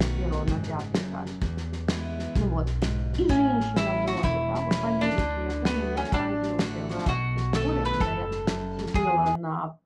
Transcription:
Already playing: B1 B2
0.00 D#3 A3 B3 F#4, snare, hi-hat pedal
0.32 snare
0.48 F#1 G#2, kick, snare
0.63 snare
0.78 snare
0.94 F#2, snare, hi-hat pedal
1.26 snare
1.41 E2, kick, snare
1.57 snare
1.72 snare
1.88 E3 G#3 B3 E4, snare, hi-hat pedal
2.19 snare
2.35 B1 F#2, kick, snare
2.66 snare
2.82 G#2, snare, hi-hat pedal
3.13 snare
3.29 A1 A2 C#4, kick, snare
3.60 snare
3.76 E3 A3 C#4 E4, snare, hi-hat pedal
4.07 C#4 E4 F#4, snare
4.16 snare
4.23 E1 E2 E4, kick, snare
4.55 snare
4.71 E3 A3 C#4 E4, snare, hi-hat pedal
5.01 C#4 D4 E4, snare
5.10 snare
5.18 D2 D3, kick, snare
5.49 snare
5.65 D3 A3 B3 D4 F#4, snare, hi-hat pedal
5.96 C#4, snare
6.04 snare
6.12 A1 A2 D4, kick, snare
6.43 snare
6.59 D3 A3 D4 F#4, snare, hi-hat pedal
6.89 D4 F#4, snare
6.98 snare
7.06 B1 B2 F#4, kick, snare
7.37 snare
7.53 D#3 A3 B3 F#4 A4, snare, hi-hat pedal
7.84 B4, snare
7.92 snare
8.00 F#1 G#2 A4, kick, snare
8.31 snare
8.47 F#2, snare, hi-hat pedal
8.78 snare
8.86 snare
8.94 E2 G#4, kick, snare
9.25 snare

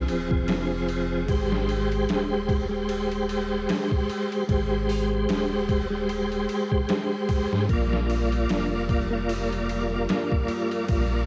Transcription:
Already playing: F3 C4 G#4
0.08 D#1, ride
0.31 F1, kick
0.48 snare, ride
0.88 ride
1.27 G#1 G#3 G4, kick, ride
1.31 C5
1.52 snare
1.69 ride
1.92 ride
2.09 D#1, snare, ride
2.49 kick, ride
2.69 G#3 G4
2.74 C5
2.89 ride
3.12 ride
3.29 ride
3.69 snare, ride
3.91 kick
4.09 ride
4.32 ride
4.47 G#1 G#3 G4, kick, ride
4.52 C5
4.89 open hi-hat
5.29 D#1, snare, ride
5.69 kick, ride
5.90 G#3 G4
5.95 C5
6.09 ride
6.32 ride
6.49 ride
6.72 kick
6.89 snare, ride
7.29 kick, ride
7.52 G#2, snare
7.68 A#1 G3 A#3 F4 A#4, kick, ride
7.73 D5
7.93 snare
8.10 ride
8.32 ride
8.49 F1, snare, ride
8.89 kick, ride
9.10 A#3 F4
9.15 D5
9.29 ride
9.53 ride
9.69 ride
10.09 snare, ride
10.32 kick
10.48 ride
10.71 ride
10.88 A#1 A#3 F4, kick, ride
10.92 D5

